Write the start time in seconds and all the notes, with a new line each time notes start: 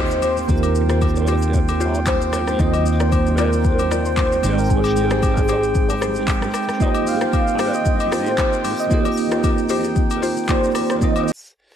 Already playing: D#2 D#3 A#3 C4 D#4 F4 G4 C5 G5
0.11 shaker
0.22 C5, high agogo, shaker
0.37 shaker
0.47 D#2 A#3 D#4 F4 G4 A#4, kick, shaker
0.52 C5
0.63 high agogo, shaker
0.75 shaker
0.89 F4 G4 C5, cross-stick, shaker
1.01 kick, high agogo, shaker
1.16 shaker
1.27 F4 G4 C5, high agogo, shaker
1.42 shaker
1.54 kick, shaker
1.68 high agogo, shaker
1.80 F4 G4 C5, shaker
1.94 shaker
2.06 C5, kick, clap, high agogo, shaker
2.21 shaker
2.33 cross-stick, high agogo, shaker
2.47 C5, cross-stick, shaker
2.58 D#2 D#3 A#3 C4 D#4 F4 D#5, kick, shaker
2.62 C5
2.74 high agogo, shaker
2.86 shaker
3.00 D#4 F4 A#4 C5 D5, cross-stick, shaker
3.12 kick, high agogo, shaker
3.26 shaker
3.38 D#4 F4 A#4 D5, cross-stick, high agogo, shaker
3.53 shaker
3.64 C5, kick, shaker
3.79 high agogo, shaker
3.91 D#4 F4 A#4 D5, cross-stick, shaker
4.05 C5, shaker
4.17 C5, kick, clap, high agogo, shaker
4.32 shaker
4.42 G#1 G#3 C4 D#4 G5, high agogo, shaker
4.46 C5
4.58 A#4, shaker
4.70 G#4, kick, shaker
4.84 high agogo, shaker
4.96 shaker
5.11 G4 G#4 C5, cross-stick, shaker
5.23 kick, high agogo, shaker
5.37 kick, shaker
5.48 G4 G#4 C5, high agogo, shaker
5.63 shaker
5.75 kick, shaker
5.89 high agogo, shaker
6.01 G4 G#4 C5, cross-stick, shaker
6.16 shaker
6.27 kick, clap, high agogo, shaker
6.42 cross-stick, shaker
6.54 cross-stick, high agogo, shaker
6.69 cross-stick, shaker
6.79 D#3 A#3 C4 D#4 F4 G4 D#5, kick, shaker
6.83 C5
6.95 high agogo, shaker
7.07 F5, open hi-hat, shaker
7.21 F4 G4 C5, cross-stick, shaker
7.33 F5, kick, high agogo, shaker
7.47 shaker
7.59 F4 G4 C5, cross-stick, open hi-hat, high agogo, shaker
7.74 D#5, shaker
7.85 D#5, kick, shaker
8.00 high agogo, shaker
8.11 F4 G4 C5, cross-stick, open hi-hat, shaker
8.26 C5, shaker
8.38 C5, kick, clap, high agogo, shaker
8.53 shaker
8.64 open hi-hat, high agogo, shaker
8.79 D#5, shaker
8.89 A#3 D#4 F4 G4 D#5, kick, shaker
8.94 D#5
9.05 high agogo, shaker
9.17 open hi-hat, shaker
9.31 F4 G4 C5, cross-stick, shaker
9.44 kick, high agogo, shaker
9.58 shaker
9.69 F4 G4 C5, open hi-hat, high agogo, shaker
9.84 shaker
9.96 kick, shaker
10.10 high agogo, shaker
10.22 F4 G4 C5, open hi-hat, shaker
10.37 shaker
10.48 A#3 D#4 F4 G4 C5 D5, kick, clap, high agogo, shaker
10.64 shaker
10.75 cross-stick, open hi-hat, high agogo, shaker
10.90 C5, cross-stick, shaker
11.00 D#3 A#3 C4 D#4 F4 D#5 G5, kick, shaker
11.04 C5
11.16 high agogo, shaker
11.28 open hi-hat, shaker